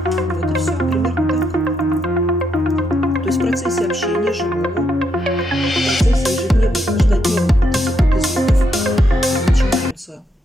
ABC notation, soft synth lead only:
X:1
M:4/4
L:1/16
Q:1/4=121
K:Fm
V:1 name="Soft synth lead"
_G2 z E2 z C2 z E2 z E z E z | F3 z E2 z D2 z C2 z F2 z | A2 z F2 z D2 z F2 z D z C z | C3 z B,2 z A,2 z F,2 z C2 z |
E2 z C2 z A,2 z C2 z C z C z |]